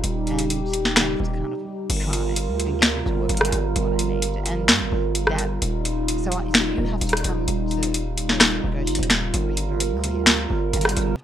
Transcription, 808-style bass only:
X:1
M:4/4
L:1/16
Q:1/4=129
K:Gm
V:1 name="808-style bass" clef=bass
E,,,8- E,,,2 E,,,2 z4 | G,,,4- G,,, D,,4- D,, G,,,2 G,,,2 G,,,2 | G,,,8 G,, G,,, G,,,6 | E,,,8- E,,,2 E,,,2 E,,,2 E,,,2 |
E,,,8- E,,,2 E,,,2 G,,, E,,,3 | G,,,4- G,,, D,,4- D,, G,,,2 G,,,2 G,,,2 |]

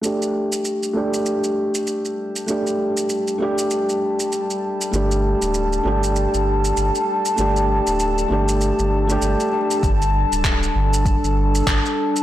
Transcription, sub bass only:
X:1
M:4/4
L:1/16
Q:"Swing 16ths" 1/4=98
K:Cmix
V:1 name="Sub bass" clef=bass
z16 | z16 | G,,,3 D,,,3 G,,,3 G,,,3 G,,, z3 | G,,,3 D,,,3 G,,,3 G,,,3 G,,, z3 |
G,,,3 D,,,3 G,,,3 G,,,3 G,,, z3 |]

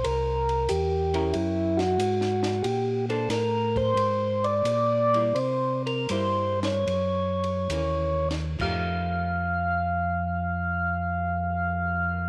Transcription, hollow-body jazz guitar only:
X:1
M:4/4
L:1/8
Q:"Swing" 1/4=83
K:Fmix
V:1 name="Hollow-body jazz guitar"
z3 [_D=EB]3 z2 | z [B,DAc] z4 z [G,B,=E] | z2 [G,B,=E] z3 [_F,B,_D] z | [F,A,EG]8 |]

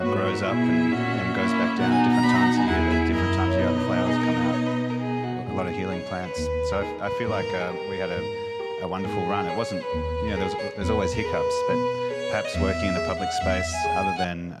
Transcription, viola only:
X:1
M:4/4
L:1/8
Q:1/4=136
K:B
V:1 name="Viola"
F2 E2 C2 C2 | D2 D2 E2 E2 | D6- D z | [K:G#m] z2 D2 z2 D2 |
z2 =G2 z2 G2 | z2 G2 z2 G2 | z2 G2 z2 G2 | [K:C#dor] z2 G2 z2 G2 |]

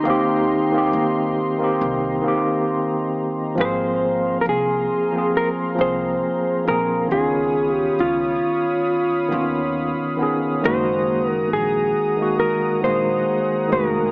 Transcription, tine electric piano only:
X:1
M:4/4
L:1/16
Q:"Swing 16ths" 1/4=68
K:Ablyd
V:1 name="Tine electric piano"
[E,B,CG]3 [E,B,CG]4 [E,B,CG]3 [E,B,CG]4- [E,B,CG] z | [F,B,CA]6 z [F,B,CA]3 [F,B,CA]4 [F,B,CA]2 | [E,_C_DF]6- [E,CDF] z3 [E,CDF]4 [E,CDA]2 | [E,A,B,_G]6 z [E,A,B,G]3 [E,A,B,A]4 [E,A,B,G]2 |]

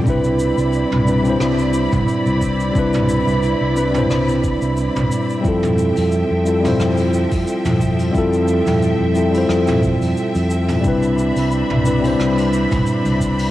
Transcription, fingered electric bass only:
X:1
M:4/4
L:1/16
Q:"Swing 16ths" 1/4=89
K:Flyd
V:1 name="Fingered electric bass" clef=bass
C,,3 C,,2 C,,3 C,,3 C,, z C,,3 | C,,3 C,,2 C,,3 C,,3 C,,2 C,, z2 | F,,3 F,,2 F,,3 F,,3 F,, z F,,3 | F,,3 F,,2 F,,3 F,,3 F,, z F,,3 |
C,,3 C,,2 C,,3 C,,3 C,, z C,,3 |]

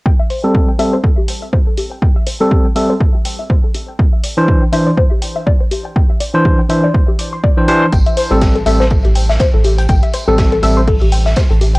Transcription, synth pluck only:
X:1
M:4/4
L:1/16
Q:"Swing 16ths" 1/4=122
K:Am
V:1 name="Synth pluck"
g e c A G g e c A G g e c A G g | g e c A G g e c A G g e c A G g | g e d c G g e d c G g e d c G g | g e d c G g e d c G d' c' d g G c' |
g e c A G A e c A G g e c A G g | g e c A G A e c A G g e c A G g |]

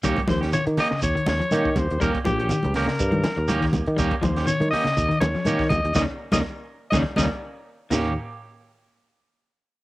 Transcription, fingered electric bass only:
X:1
M:4/4
L:1/16
Q:"Swing 16ths" 1/4=122
K:Ebmix
V:1 name="Fingered electric bass" clef=bass
E,, z E,,2 z E, z2 E,, z E,, z E,2 E,, E,, | E,, z B,,,2 z D,,2 z G,,2 z E,,4 E, | E,, z E,,2 z E, z2 E,, z E,, z E,2 E,, E,, | E,, z2 E,, z4 E,, z E,, z4 z |
E,,2 z12 z2 |]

